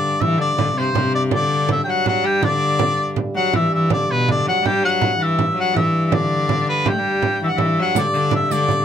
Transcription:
Already playing: harmonium G2, viola da gamba D3, shawm D5
0.21 viola da gamba E3, shawm E5, frame drum
0.38 viola da gamba D3, shawm D5
0.57 viola da gamba D3, frame drum
0.75 viola da gamba C3, shawm C5
0.94 viola da gamba C3, frame drum
1.15 shawm D5
1.31 viola da gamba D3, shawm D5, frame drum
1.69 shawm E5, frame drum
1.84 viola da gamba F#3, shawm G5
1.89 shawm F#5
2.06 shawm F#5, frame drum
2.24 viola da gamba G3, shawm G5
2.42 viola da gamba D3, shawm D5, frame drum
2.79 frame drum
3.16 frame drum
3.36 viola da gamba F#3, shawm F#5
3.53 harmonium G2, viola da gamba E3, shawm E5, frame drum
3.74 viola da gamba E3, shawm E5
3.90 viola da gamba D3, shawm D5, frame drum
4.11 viola da gamba B2, shawm B4
4.29 viola da gamba D3, shawm D5, frame drum
4.46 viola da gamba F#3, shawm F#5, frame drum
4.65 viola da gamba G3, shawm G5, frame drum
4.84 viola da gamba F#3, shawm F#5
5.02 frame drum
5.19 viola da gamba E3
5.23 shawm E5
5.39 frame drum
5.56 viola da gamba F#3, frame drum
5.61 shawm F#5
5.74 viola da gamba E3, shawm E5, frame drum
6.06 shawm E5
6.11 viola da gamba D3, shawm D5, frame drum
6.49 frame drum
6.68 shawm B4, frame drum
6.85 viola da gamba G3, shawm G5, frame drum
6.92 viola da gamba A3
6.99 viola da gamba G3
7.05 frame drum
7.22 frame drum
7.42 viola da gamba E3, shawm E5, frame drum
7.47 shawm F#5
7.54 viola da gamba E3, shawm E5
7.58 frame drum
7.77 viola da gamba F#3, frame drum
7.81 shawm F#5
7.95 harmonium G2, viola da gamba D3, shawm D5, riq, frame drum
8.13 viola da gamba D3, riq
8.31 frame drum
8.35 shawm E5
8.50 viola da gamba D3, shawm D5, riq, frame drum
8.68 riq, frame drum

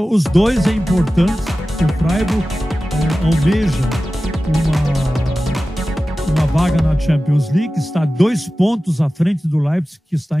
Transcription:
0.26 acid bass F#3, synth texture A3 A4, ambient pad C#4, oud C#4, kick, closed hi-hat
0.36 analog synth bass F#1, acid bass F#3, oud F#3, closed hi-hat
0.46 analog synth bass F#1, oud F#3, ambient pad F#4, open hi-hat
0.56 analog synth bass F#1, acid bass F#3, oud A3, closed hi-hat
0.66 acid bass F#3, oud F#3, kick, clap, closed hi-hat
0.77 analog synth bass F#1, oud F#3, closed hi-hat
0.87 analog synth bass F#1, acid bass F#3, oud A3, open hi-hat
0.97 analog synth bass F#1, acid bass F#3, oud F#3, ambient pad F#5, closed hi-hat
1.07 oud F#3, kick, closed hi-hat
1.17 analog synth bass F#1, acid bass F#3, oud F#3, closed hi-hat
1.28 analog synth bass F#1, acid bass F#3, oud C#4, open hi-hat
1.38 analog synth bass F#1, oud F#3, closed hi-hat
1.48 oud F#3, acid bass F#3, kick, clap, closed hi-hat
1.58 analog synth bass F#1, acid bass F#3, oud B3, closed hi-hat
1.68 analog synth bass F#1, oud F#3, open hi-hat
1.79 analog synth bass F#1, oud F#3, acid bass F#3, closed hi-hat
1.89 oud B3, kick, closed hi-hat
1.99 analog synth bass C#2, oud C#3, closed hi-hat
2.09 analog synth bass A1, oud C#3, acid bass F#3, open hi-hat
2.19 analog synth bass A1, acid bass F#3, oud G#3, closed hi-hat
2.30 oud C#3, kick, clap, closed hi-hat
2.40 analog synth bass F#1, oud C#3, acid bass F#3, closed hi-hat
2.50 analog synth bass F#1, acid bass F#3, oud G#3, open hi-hat
2.60 analog synth bass F#1, oud C#3, closed hi-hat
2.70 oud C#3, acid bass F#3, kick, closed hi-hat
2.81 analog synth bass F#1, oud C#3, acid bass F#3, closed hi-hat
2.91 analog synth bass F#1, oud B3, open hi-hat
3.01 analog synth bass F#1, oud C#3, acid bass F#3, closed hi-hat
3.11 oud C#3, acid bass F#3, kick, clap, closed hi-hat
3.21 analog synth bass B1, oud A3, closed hi-hat
3.32 analog synth bass B1, oud C#3, acid bass F#3, open hi-hat
3.42 analog synth bass B1, oud C#3, acid bass F#3, closed hi-hat
3.52 oud C#4, kick, closed hi-hat
3.62 analog synth bass F#1, oud F#3, acid bass F#3, closed hi-hat
3.73 analog synth bass F#1, acid bass F#3, oud F#3, open hi-hat
3.83 analog synth bass F#1, oud A3, closed hi-hat
3.93 acid bass F#3, oud F#3, kick, clap, closed hi-hat
4.03 analog synth bass F#1, acid bass F#3, oud F#3, closed hi-hat
4.13 analog synth bass F#1, oud A3, ambient pad G#5, open hi-hat
4.23 analog synth bass F#1, acid bass F#3, oud F#3, closed hi-hat
4.34 acid bass F#3, oud F#3, kick, closed hi-hat
4.44 analog synth bass F#1, oud F#3, closed hi-hat
4.54 analog synth bass F#1, acid bass F#3, oud C#4, open hi-hat
4.64 analog synth bass F#1, acid bass F#3, oud F#3, closed hi-hat
4.75 oud F#3, kick, clap, closed hi-hat
4.85 analog synth bass F#1, acid bass F#3, oud B3, closed hi-hat
4.95 analog synth bass F#1, oud F#3, acid bass F#3, open hi-hat
5.05 analog synth bass F#1, oud F#3, closed hi-hat
5.15 acid bass F#3, oud C#4, kick, closed hi-hat
5.26 analog synth bass C#2, acid bass F#3, oud F#3, closed hi-hat
5.36 analog synth bass A1, oud F#3, open hi-hat
5.46 analog synth bass A1, acid bass F#3, oud A3, closed hi-hat
5.56 oud F#3, acid bass F#3, kick, clap, closed hi-hat
5.66 analog synth bass F#1, oud F#3, closed hi-hat
5.77 analog synth bass F#1, acid bass F#3, oud F#3, open hi-hat
5.87 analog synth bass F#1, oud F#3, acid bass F#3, closed hi-hat
5.97 oud F#3, kick, closed hi-hat
6.07 analog synth bass F#1, oud F#3, acid bass F#3, closed hi-hat
6.17 analog synth bass F#1, oud F#3, acid bass F#4, open hi-hat
6.28 analog synth bass F#1, oud F#3, closed hi-hat
6.38 acid bass F#3, oud F#3, kick, clap, closed hi-hat
6.48 analog synth bass B1, oud F#3, acid bass C#4, closed hi-hat
6.58 analog synth bass B1, acid bass F3, oud F#3, open hi-hat
6.68 analog synth bass B1, oud F#3, acid bass G#3, closed hi-hat
6.79 analog synth bass F#1, acid bass F#3, oud F#3, ambient pad C#4, kick
6.85 ambient pad F#4
6.91 ambient pad F#5

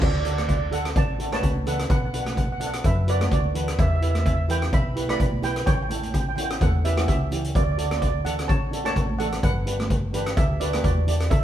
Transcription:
0.02 fingered electric bass D2, steel pan F#4 D5, kick, crash, low conga
0.11 steel pan D5
0.19 steel pan D5
0.24 steel pan D4 F#4 A4 D5, closed hi-hat
0.34 steel pan D5
0.38 steel pan D5, cross-stick, closed hi-hat, high conga
0.48 steel pan D5, kick, closed hi-hat
0.57 steel pan D5
0.71 steel pan D4 F#4 A4 F#5, closed hi-hat, low conga
0.85 cross-stick, closed hi-hat
0.96 fingered electric bass A1, steel pan D5 A5, kick, closed hi-hat
1.19 steel pan D4 F#4 A4, closed hi-hat
1.31 steel pan D4 F#4 B4 C#5 A5, cross-stick, closed hi-hat, high conga
1.43 fingered electric bass C#2, kick, closed hi-hat
1.55 high conga
1.66 steel pan D4 F#4 A4 B4 F#5, closed hi-hat, low conga
1.79 cross-stick, closed hi-hat
1.90 fingered electric bass B1, steel pan B4 F#5, kick, closed hi-hat, low conga
1.97 steel pan F#5
2.05 steel pan F#5
2.13 steel pan D4 F#4 B4 F#5, closed hi-hat
2.22 steel pan F#5, cross-stick, closed hi-hat, high conga
2.30 steel pan F#5
2.37 steel pan F#5, kick, closed hi-hat
2.44 steel pan F#5
2.52 steel pan F#5
2.60 steel pan D4 F#4 A4 F#5, closed hi-hat, low conga
2.67 steel pan F#5
2.73 cross-stick, closed hi-hat
2.84 fingered electric bass F#2, steel pan B4 E5, kick, closed hi-hat
3.07 steel pan D4 F#4 B4 D5, closed hi-hat
3.20 steel pan D4 F#4 C#5, cross-stick, closed hi-hat, high conga
3.31 fingered electric bass D2, steel pan F#4 D5, kick, closed hi-hat
3.44 high conga
3.54 steel pan D4 F#4 B4, closed hi-hat, low conga
3.68 cross-stick, closed hi-hat
3.79 fingered electric bass E2, steel pan G4 E5, kick, closed hi-hat, low conga
3.88 steel pan E5
3.96 steel pan E5
4.01 steel pan E4 G4 B4 E5, closed hi-hat
4.11 steel pan E5, high conga
4.15 steel pan E5, cross-stick, closed hi-hat
4.26 steel pan E5, kick, closed hi-hat
4.33 steel pan E5
4.48 steel pan E4 G4 B4 G5, closed hi-hat, low conga
4.62 cross-stick, closed hi-hat
4.73 fingered electric bass B1, steel pan E5 B5, kick, closed hi-hat
4.95 steel pan E4 G4 B4, closed hi-hat
5.07 steel pan E4 G4 B4 D5 B5, cross-stick, closed hi-hat, high conga
5.20 fingered electric bass B1, kick, closed hi-hat
5.32 high conga
5.42 steel pan E4 G4 B4 G5, closed hi-hat, low conga
5.56 cross-stick, closed hi-hat
5.66 fingered electric bass A1, steel pan C#5 G5, kick, closed hi-hat, low conga
5.74 steel pan G5
5.83 steel pan G5
5.89 steel pan C#4 E4 A4 G5, closed hi-hat, high conga
5.97 steel pan G5
6.02 steel pan G5, closed hi-hat, high conga
6.12 steel pan G5, kick, closed hi-hat
6.20 steel pan G5
6.29 steel pan G5
6.36 steel pan C#4 E4 F#4 G5, closed hi-hat, low conga
6.44 steel pan G5
6.50 cross-stick, closed hi-hat
6.60 fingered electric bass E2, steel pan A4 F#5, kick, closed hi-hat, high conga
6.84 steel pan C#4 E4 G4 B4 E5, closed hi-hat
6.96 steel pan C#4 E4 F#4, cross-stick, closed hi-hat, high conga
7.08 fingered electric bass C#2, steel pan G4 E5, kick, closed hi-hat
7.31 steel pan C#4 E4 G4, closed hi-hat, low conga
7.44 closed hi-hat
7.55 fingered electric bass D2, steel pan F#4 D5, kick, closed hi-hat, low conga
7.63 steel pan D5
7.71 steel pan D5
7.77 steel pan D4 F#4 A4 D5, closed hi-hat
7.86 steel pan D5
7.91 steel pan D5, cross-stick, closed hi-hat, high conga
8.00 steel pan D5, kick, closed hi-hat
8.08 steel pan D5
8.24 steel pan D4 F#4 A4 F#5, closed hi-hat, low conga
8.39 cross-stick, closed hi-hat
8.48 fingered electric bass A1, steel pan C#5 A5, kick, closed hi-hat
8.71 steel pan D4 F#4 A4, closed hi-hat
8.84 steel pan D4 F#4 A4 C#5 A5, cross-stick, closed hi-hat, high conga
8.96 fingered electric bass A1, kick, closed hi-hat
9.09 high conga
9.19 steel pan D4 F#4 A4 F#5, closed hi-hat, low conga
9.32 cross-stick, closed hi-hat
9.43 fingered electric bass G1, steel pan B4 F#5, kick, closed hi-hat, low conga
9.66 steel pan D4 G4 B4, closed hi-hat
9.79 cross-stick, closed hi-hat, high conga
9.90 kick, closed hi-hat
10.13 steel pan D4 G4 B4, closed hi-hat, low conga
10.26 cross-stick, closed hi-hat
10.37 fingered electric bass D2, steel pan G4 E5, kick, closed hi-hat
10.60 steel pan D4 F#4 G4 B4 D5, closed hi-hat
10.73 steel pan D4 G4 B4, cross-stick, closed hi-hat, high conga
10.83 fingered electric bass E2, steel pan F#4 D5, kick, closed hi-hat
10.97 high conga
11.07 steel pan D4 G4 D5, closed hi-hat, low conga
11.20 cross-stick, closed hi-hat
11.30 fingered electric bass A1, steel pan A4 E5, kick, closed hi-hat, low conga
11.39 steel pan E5

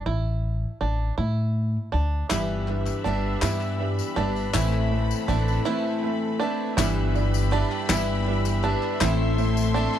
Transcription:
0.06 upright bass A1, five-string banjo E4
0.81 upright bass A1, five-string banjo D4
1.18 upright bass A2, five-string banjo E4
1.92 upright bass D2, five-string banjo D4
2.29 upright piano G1 G2 G3 D4 B4 E5, upright bass G1, twelve-string acoustic guitar G2 E3 G3 B3 D4 B4, five-string banjo E4, string section G4 E5 B5, clap, tambourine
2.68 upright piano G3 D4 B4 E5, clap
2.86 clap, tambourine
3.04 upright bass G1, upright piano G3 D4 B4 E5, twelve-string acoustic guitar G3 B3 D4 B4, five-string banjo D4
3.42 upright bass G2, twelve-string acoustic guitar G2 E3 G3 B3 D4 B4, upright piano G3 D4 B4 E5, five-string banjo E4, clap, tambourine
3.61 clap, tambourine
3.79 upright piano G3 D4 B4 E5
3.99 tambourine
4.16 upright bass G1, upright piano G3 D4 B4 E5, twelve-string acoustic guitar G3 B3 D4 B4, five-string banjo D4, clap
4.36 tambourine
4.53 upright bass A1, upright piano A1 A2 A3 C4 B4 E5, twelve-string acoustic guitar A2 E3 A3 C4 E4 B4, string section C4 A4, five-string banjo E4, clap, tambourine
4.73 clap
4.91 upright piano A3 C4 B4 E5
5.11 tambourine
5.28 upright bass A1, upright piano A3 C4 B4 E5, twelve-string acoustic guitar A3 C4 E4 B4, five-string banjo D4, tambourine
5.48 tambourine
5.65 twelve-string acoustic guitar A2 E3 A3 C4 E4 B4, upright piano A3 C4 B4 E5, five-string banjo E4
6.03 upright piano A3 C4 B4 E5
6.40 upright piano A3 C4 B4 E5, twelve-string acoustic guitar A3 C4 E4 B4, five-string banjo D4
6.77 upright piano G1 G2 G3 D4 E4 B4 E5, upright bass G1, twelve-string acoustic guitar G2 E3 G3 B3 D4 B4, five-string banjo E4, string section G4 E5 B5, clap, tambourine
7.14 upright piano G3 D4 E4 B4 D5, tambourine
7.34 tambourine
7.51 twelve-string acoustic guitar G3 B3 D4 B4, upright piano G3 D4 E4 B4 E5, five-string banjo D4
7.72 clap
7.89 upright bass G1, twelve-string acoustic guitar G2 E3 G3 B3 D4 B4, upright piano G3 D4 E4 B4 E5, five-string banjo E4, clap, tambourine
8.27 upright piano G3 D4 E4 B4 E5
8.45 clap, tambourine
8.63 upright piano G3 D4 E4 B4 E5, twelve-string acoustic guitar G3 B3 D4 B4, five-string banjo D4
8.83 clap
9.00 upright piano A1 A2 A3 C4 E4 C5 E5, upright bass A1, twelve-string acoustic guitar A2 E3 A3 C4 E4 A4, five-string banjo E4, string section A4 C6, clap, tambourine
9.37 upright piano A3 C4 E4 C5 E5, tambourine
9.57 tambourine
9.74 upright piano A3 C4 E4 C5 E5, twelve-string acoustic guitar A3 C4 E4 A4, five-string banjo D4
9.94 clap

